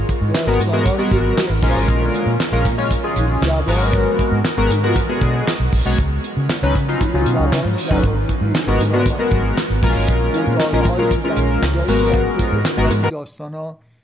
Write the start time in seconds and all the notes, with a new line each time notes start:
0.09 kick, closed hi-hat
0.21 G#2
0.35 snare, clap, closed hi-hat
0.47 G#1 G#3 B3 F#4 A#4
0.60 G#2, closed hi-hat
0.73 G#3 B3 F#4 A#4
0.86 kick, closed hi-hat
0.98 G#3 B3 F#4 A#4
1.11 G#1, kick, closed hi-hat
1.38 snare, clap, closed hi-hat
1.50 G#1
1.63 A#1 G#3 C#4 F4 A#4, kick, open hi-hat
1.75 G#1
1.88 A#1, kick, closed hi-hat
2.14 closed hi-hat
2.26 A#2
2.40 snare, clap, closed hi-hat
2.52 A#1 G#3 C#4 F4 A#4
2.65 A#2, kick, closed hi-hat
2.78 G#3 C#4 F4 C#5
2.91 kick, closed hi-hat
3.04 G#3 C#4 F4 G#4
3.16 A#1, closed hi-hat
3.42 C#2, snare, clap, closed hi-hat
3.67 G#1 G#3 B3 F#4 A#4, open hi-hat
3.93 kick, closed hi-hat
4.19 kick, closed hi-hat
4.32 G#2
4.45 snare, clap, closed hi-hat
4.57 G#1 G#3 B3 F#4 A#4
4.70 G#2, closed hi-hat
4.83 G#3 B3 F#4 A#4
4.96 kick, closed hi-hat
5.09 G#3 B3 F#4 G#4
5.21 B2, kick, closed hi-hat
5.48 snare, clap, closed hi-hat
5.60 B1
5.72 A#1, kick, open hi-hat
5.85 B1 G#3 B3 F#4 C#5
5.98 C#2, kick, closed hi-hat
6.24 closed hi-hat
6.37 C#3
6.50 snare, clap, closed hi-hat
6.62 C#2 F#3 C#4 D#4 B4
6.75 C#3, kick, closed hi-hat
6.88 F#3 C#4 D#4 F4
7.01 kick, closed hi-hat
7.14 C#2 F#3 C#4 D#4 F4
7.26 B2, closed hi-hat
7.39 C#2
7.52 C#3, snare, clap, closed hi-hat
7.65 G#2
7.78 open hi-hat
7.91 F#1 F#3 C#4 D#4 B4, kick
8.04 G#1, kick, closed hi-hat
8.29 kick, closed hi-hat
8.41 G#2
8.55 snare, clap, closed hi-hat
8.67 G#1 G#3 B3 F#4 A#4
8.80 G#2, closed hi-hat
8.93 G#3 B3 F#4 A#4
9.06 kick, closed hi-hat
9.19 G#3 B3 F#4 A#4
9.31 G#1, kick, closed hi-hat
9.58 snare, clap, closed hi-hat
9.70 G#1
9.83 A#1 G#3 B3 F4 A#4, kick, open hi-hat
9.90 C#4
9.96 G#1
10.08 A#1, kick, closed hi-hat
10.34 closed hi-hat
10.47 A#2
10.60 snare, clap, closed hi-hat
10.73 A#1 G#3 C#4 F4 A#4
10.85 A#2, kick, closed hi-hat
10.98 G#3 C#4 F4 A#4
11.11 kick, closed hi-hat
11.24 G#3 C#4 F4 A#4
11.36 A#1, closed hi-hat
11.62 C#2, snare, clap, closed hi-hat
11.88 G#1 G#3 B3 F#4 A#4, open hi-hat
12.14 kick, closed hi-hat
12.39 kick, closed hi-hat
12.52 G#2
12.65 snare, clap, closed hi-hat
12.77 G#1 G#3 B3 F#4 A#4
12.91 G#2, closed hi-hat
13.03 G#3 B3 F#4 A#4